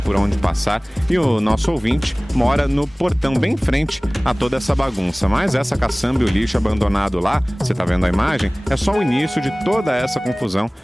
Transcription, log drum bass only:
0.05 0.16 B1 medium
0.17 0.30 A#1 medium
0.31 0.42 B1 loud
0.44 1.19 G#1 loud
1.23 1.47 G#2 medium
1.50 1.86 G#1 loud
1.91 2.01 B1 medium
2.03 2.26 G#1 loud
2.29 2.42 G#1 medium
2.44 2.55 B1 loud
2.56 3.32 G#1 loud
3.36 3.59 G#2 loud
3.62 3.99 G#1 loud
4.03 4.14 G#1 medium
4.15 4.43 B1 loud
4.42 4.70 G#1 loud
4.68 5.44 B1 loud
5.48 5.71 B2 loud
5.75 6.11 B1 loud
6.16 6.26 C#2 loud
6.28 6.51 B1 loud
6.54 6.67 B1 loud
6.69 6.79 C#2 medium
6.81 7.56 B1 loud
7.60 7.84 B2 loud
8.01 8.12 B1 loud
8.13 8.26 B1 medium
8.40 8.53 C#2 loud
8.67 8.79 B1 medium
8.81 8.92 B1 medium

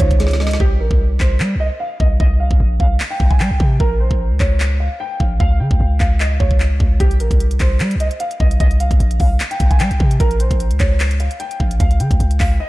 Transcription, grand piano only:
0.00 0.57 C#5 medium
0.60 0.75 G4 loud
0.80 1.18 A#4 medium
1.20 1.58 C5 medium
1.60 1.75 D#5 medium
1.80 1.95 F5 medium
2.00 2.15 D#5 medium
2.20 2.35 D#5 loud
2.40 2.78 F5 medium
2.80 3.09 F5 medium
3.10 3.26 G5 medium
3.31 3.38 G#5 medium
3.40 3.78 G5 medium
3.80 3.95 A#4 loud
4.00 4.38 C5 medium
4.40 4.78 C#5 medium
4.80 4.95 F5 medium
5.00 5.15 G5 medium
5.20 5.35 F5 medium
5.40 5.55 F5 loud
5.60 5.98 G5 medium
6.00 6.15 F5 medium
6.20 6.35 D#5 medium
6.40 6.96 C#5 medium
7.00 7.15 G4 loud
7.20 7.58 A#4 medium
7.60 7.98 C5 medium
8.00 8.15 D#5 medium
8.20 8.35 F5 medium
8.40 8.55 D#5 medium
8.60 8.75 D#5 loud
8.80 9.18 F5 medium
9.20 9.49 F5 medium
9.51 9.66 G5 medium
9.71 9.78 G#5 medium
9.80 10.18 G5 medium
10.20 10.35 A#4 loud
10.40 10.78 C5 medium
10.80 11.18 C#5 medium
11.20 11.35 F5 medium
11.40 11.55 G5 medium
11.60 11.75 F5 medium
11.80 11.95 F5 loud
12.00 12.38 G5 medium
12.40 12.55 F5 medium
12.60 12.69 D#5 medium

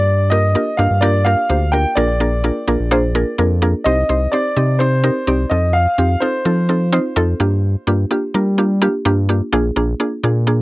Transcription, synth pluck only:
0.00 0.22 A#3 medium
0.00 0.22 D4 medium
0.00 0.22 F4 medium
0.00 0.22 G4 medium
0.00 0.22 A#4 medium
0.31 0.44 A#3 medium
0.31 0.44 D4 medium
0.31 0.44 F4 medium
0.31 0.44 G4 medium
0.31 0.44 A#4 medium
0.55 0.68 A#3 medium
0.55 0.68 D4 medium
0.55 0.68 F4 medium
0.55 0.68 G4 medium
0.55 0.68 A#4 medium
0.79 0.91 A#3 medium
0.79 0.92 D4 medium
0.79 0.92 F4 medium
0.79 0.92 G4 medium
0.79 0.92 A#4 medium
1.02 1.15 A#3 loud
1.02 1.15 D4 medium
1.02 1.15 F4 medium
1.02 1.15 G4 medium
1.02 1.15 A#4 loud
1.26 1.39 A#3 medium
1.26 1.39 D4 medium
1.26 1.39 F4 medium
1.26 1.39 G4 medium
1.26 1.39 A#4 medium
1.49 1.62 A#3 medium
1.49 1.62 D4 medium
1.49 1.62 F4 medium
1.49 1.62 G4 medium
1.49 1.63 C5 medium
1.73 1.86 A#3 medium
1.73 1.86 D4 medium
1.73 1.86 F4 medium
1.73 1.86 G4 medium
1.73 1.86 A#4 medium
1.97 2.10 A#3 loud
1.97 2.10 D4 medium
1.97 2.10 F4 medium
1.97 2.10 G#4 medium
1.97 2.10 A#4 loud
2.20 2.33 A#3 medium
2.20 2.33 D4 medium
2.20 2.33 F4 medium
2.20 2.33 G#4 medium
2.20 2.33 A#4 medium
2.44 2.57 A#3 medium
2.44 2.57 D4 medium
2.44 2.57 F4 medium
2.44 2.57 G#4 medium
2.44 2.57 A#4 medium
2.67 2.80 A#3 medium
2.67 2.80 D4 medium
2.67 2.81 F4 medium
2.67 2.81 G#4 medium
2.67 2.81 A#4 loud
2.91 3.04 A#3 loud
2.91 3.04 D4 loud
2.91 3.04 F4 loud
2.91 3.04 G#4 loud
2.91 3.04 C5 loud
3.15 3.28 A#3 medium
3.15 3.28 D4 medium
3.15 3.28 F4 medium
3.15 3.28 G#4 medium
3.15 3.28 A#4 loud
3.38 3.51 A#3 medium
3.38 3.51 D4 medium
3.38 3.51 F4 medium
3.38 3.51 G#4 medium
3.38 3.51 A#4 loud
3.62 3.75 A#3 medium
3.62 3.75 D4 medium
3.62 3.75 F4 medium
3.62 3.75 G#4 medium
3.62 3.75 A#4 loud
3.86 3.99 C4 medium
3.86 3.99 D#4 medium
3.86 3.99 G4 medium
3.86 3.99 C5 loud
4.09 4.22 C4 medium
4.09 4.22 D#4 medium
4.09 4.22 G4 medium
4.09 4.22 C5 medium
4.33 4.46 C4 medium
4.33 4.46 D#4 medium
4.33 4.46 G4 medium
4.33 4.46 C5 medium
4.56 4.69 C4 medium
4.56 4.69 D#4 medium
4.56 4.70 G4 medium
4.56 4.70 D#5 medium
4.80 4.93 C4 medium
4.80 4.93 D#4 medium
4.80 4.93 G4 medium
4.80 4.93 C5 medium
5.04 5.17 C4 loud
5.04 5.17 D#4 medium
5.04 5.17 G4 medium
5.04 5.17 A#4 loud
5.27 5.40 C4 medium
5.27 5.40 D#4 medium
5.27 5.40 G4 medium
5.27 5.40 D5 loud
5.51 5.89 C4 medium
5.51 5.89 D#4 medium
5.51 5.89 F4 medium
5.51 5.89 A4 medium
5.98 6.11 C4 medium
5.98 6.11 D#4 medium
5.98 6.11 F4 medium
5.98 6.11 G4 medium
6.22 6.35 C4 medium
6.22 6.35 D#4 medium
6.22 6.35 F4 medium
6.22 6.35 A4 medium
6.45 6.58 C4 medium
6.45 6.58 D#4 medium
6.45 6.58 F4 medium
6.45 6.59 A4 medium
6.69 6.82 C4 medium
6.69 6.82 D#4 medium
6.69 6.82 F4 medium
6.69 6.82 A4 medium
6.93 7.06 C4 loud
6.93 7.06 D#4 loud
6.93 7.06 F4 loud
6.93 7.06 C5 loud
7.16 7.29 C4 loud
7.16 7.29 D#4 loud
7.16 7.29 F4 loud
7.16 7.29 A4 loud
7.40 7.78 A#3 medium
7.40 7.78 D4 medium
7.40 7.78 F4 medium
7.40 7.78 G4 loud
7.87 8.00 A#3 medium
7.87 8.00 D4 medium
7.87 8.00 F4 medium
7.87 8.00 G4 loud
8.11 8.24 A#3 medium
8.11 8.24 D4 medium
8.11 8.24 F4 medium
8.11 8.24 G4 loud
8.34 8.47 A#3 medium
8.34 8.47 D4 medium
8.34 8.48 F4 medium
8.34 8.48 A#4 loud
8.58 8.71 A#3 medium
8.58 8.71 D4 medium
8.58 8.71 F4 medium
8.58 8.71 G4 loud
8.82 8.95 A#3 loud
8.82 8.95 D4 loud
8.82 8.95 F4 loud
8.82 8.95 G4 loud
9.05 9.18 A#3 loud
9.05 9.18 D4 loud
9.05 9.18 F4 loud
9.05 9.18 G4 loud
9.29 9.42 A#3 medium
9.29 9.42 D4 medium
9.29 9.42 F4 medium
9.29 9.42 G4 loud
9.52 9.65 A#3 loud
9.52 9.65 D4 loud
9.52 9.66 F4 loud
9.52 9.66 G#4 loud
9.76 9.89 A#3 medium
9.76 9.89 D4 medium
9.76 9.89 F4 medium
9.76 9.89 G#4 loud
10.00 10.13 A#3 medium
10.00 10.13 D4 medium
10.00 10.13 F4 medium
10.00 10.13 G#4 loud
10.23 10.36 A#3 medium
10.23 10.36 D4 medium
10.23 10.36 F4 medium
10.23 10.37 G#4 medium
10.47 10.60 A#3 medium
10.47 10.60 D4 medium
10.47 10.60 F4 medium
10.47 10.60 G#4 loud

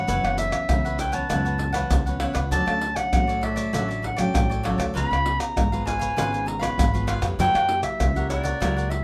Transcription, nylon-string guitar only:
0.00 0.24 E3 medium
0.00 0.24 B3 medium
0.00 0.24 C#4 medium
0.10 0.67 F#2 medium
0.25 0.65 E3 medium
0.25 0.65 B3 medium
0.25 0.65 C#4 medium
0.70 1.28 C#3 medium
0.70 0.98 E3 medium
0.70 0.98 B3 medium
0.70 0.98 C#4 medium
1.13 1.24 E3 medium
1.13 1.25 B3 medium
1.13 1.25 C#4 medium
1.30 1.88 F#2 medium
1.30 1.71 E3 soft
1.30 1.71 B3 medium
1.30 1.72 C#4 medium
1.74 2.01 E3 medium
1.74 2.01 B3 medium
1.74 2.01 C#4 medium
1.91 2.49 C#3 medium
2.08 2.18 E3 medium
2.08 2.18 B3 medium
2.08 2.18 C#4 medium
2.23 2.42 E3 medium
2.23 2.42 B3 medium
2.23 2.42 C#4 medium
2.53 3.11 D3 medium
2.53 2.62 F#3 medium
2.53 2.62 A3 medium
2.53 2.62 C#4 medium
2.68 3.08 F#3 medium
2.68 3.09 A3 medium
2.68 3.09 C#4 medium
3.14 3.71 A2 medium
3.14 3.70 F#3 medium
3.14 3.70 A3 medium
3.14 3.70 C#4 medium
3.74 4.32 D3 medium
3.74 4.15 F#3 medium
3.74 4.15 A3 soft
3.74 4.15 C#4 medium
4.18 4.60 F#3 medium
4.18 4.60 A3 medium
4.18 4.60 C#4 medium
4.36 4.93 A2 medium
4.66 4.91 F#3 medium
4.66 4.92 A3 medium
4.66 4.92 C#4 medium
4.96 5.54 C#3 medium
4.96 5.14 B3 medium
4.96 5.14 F4 medium
4.96 5.14 G#4 medium
5.25 5.67 B3 medium
5.25 5.67 F4 medium
5.25 5.67 G#4 medium
5.57 6.14 G#2 medium
5.72 6.13 B3 medium
5.72 6.13 F4 medium
5.72 6.13 G#4 medium
6.17 6.75 C#3 medium
6.17 6.58 B3 medium
6.17 6.59 F4 medium
6.17 6.59 G#4 medium
6.61 6.88 B3 medium
6.61 6.88 F4 medium
6.61 6.88 G#4 medium
6.79 7.36 G#2 medium
6.94 7.20 B3 medium
6.94 7.19 F4 medium
6.94 7.20 G#4 medium
7.22 7.64 A#3 medium
7.22 7.64 E4 medium
7.22 7.65 G4 medium
7.39 7.97 F#3 medium
7.68 8.10 A#3 medium
7.68 8.10 E4 medium
7.68 8.10 G4 medium
8.00 8.58 C#3 medium
8.15 8.56 A#3 medium
8.15 8.56 E4 medium
8.15 8.56 G4 medium
8.61 9.04 F#3 medium
8.61 9.02 A#3 medium
8.61 9.02 E4 medium
8.61 9.02 G4 medium

